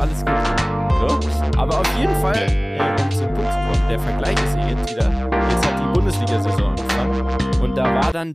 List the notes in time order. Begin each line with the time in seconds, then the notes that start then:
Already playing: G1 A4 F5
0.05 closed hi-hat
0.10 closed hi-hat
0.27 A#3 D4 F4 A4
0.45 clap, closed hi-hat
0.58 G1, clap, closed hi-hat
0.89 D2 C5, kick
1.08 C5, closed hi-hat
1.21 closed hi-hat
1.53 G1, kick
1.71 G1, closed hi-hat
1.85 clap, closed hi-hat
2.03 G4
2.34 G2, closed hi-hat
2.48 kick, closed hi-hat
2.79 A#3 D4 F4 G4 A4
2.98 G2 G4, clap, closed hi-hat
3.11 closed hi-hat
3.29 G1
3.43 F4
3.74 kick, closed hi-hat
4.24 G1, closed hi-hat
4.37 cross-stick, clap, closed hi-hat
4.68 cross-stick
4.87 closed hi-hat
5.00 C2 A#4 C6, kick, closed hi-hat
5.32 A#3 D4 F4 G4
5.43 B1
5.50 clap, closed hi-hat
5.63 C2, clap, closed hi-hat
5.95 G2, kick
6.13 closed hi-hat
6.27 closed hi-hat
6.58 C2, kick
6.76 C2, closed hi-hat
6.90 clap, closed hi-hat
7.39 C2, closed hi-hat
7.53 kick, closed hi-hat
7.85 A#3 D4 F4 G4
8.03 C2, clap, closed hi-hat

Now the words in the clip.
alles gut. So, aber auf jeden Fall, äh, um zum Punkt zu kommen, der Vergleich ist ja jetzt wieder, jetzt hat die Bundesliga-Saison angefangen und da war dann